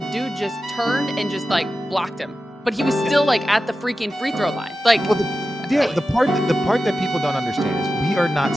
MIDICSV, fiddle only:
0, 0, Header, 1, 2, 480
1, 0, Start_track
1, 0, Key_signature, 1, "major"
1, 0, Tempo, 869565
1, 1538, Time_signature, 4, 2, 24, 8
1, 4723, End_track
2, 0, Start_track
2, 0, Title_t, "Fiddle"
2, 0, Program_c, 0, 110
2, 0, Note_on_c, 0, 78, 96
2, 239, Note_on_c, 0, 81, 97
2, 247, Note_off_c, 0, 78, 0
2, 344, Note_off_c, 0, 81, 0
2, 347, Note_on_c, 0, 83, 109
2, 1040, Note_off_c, 0, 83, 0
2, 1545, Note_on_c, 0, 81, 114
2, 1999, Note_off_c, 0, 81, 0
2, 2263, Note_on_c, 0, 78, 98
2, 2504, Note_on_c, 0, 79, 115
2, 2512, Note_off_c, 0, 78, 0
2, 3221, Note_off_c, 0, 79, 0
2, 3225, Note_on_c, 0, 74, 88
2, 3465, Note_on_c, 0, 78, 106
2, 3473, Note_off_c, 0, 74, 0
2, 3701, Note_off_c, 0, 78, 0
2, 3706, Note_on_c, 0, 78, 114
2, 4185, Note_on_c, 0, 79, 121
2, 4193, Note_off_c, 0, 78, 0
2, 4666, Note_on_c, 0, 78, 100
2, 4674, Note_off_c, 0, 79, 0
2, 4723, Note_off_c, 0, 78, 0
2, 4723, End_track
0, 0, End_of_file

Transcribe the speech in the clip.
dude just turned and just like blocked him. But he was still like at the freaking free throw line. Like Well, the, yeah, the part the part that people don't understand is we are not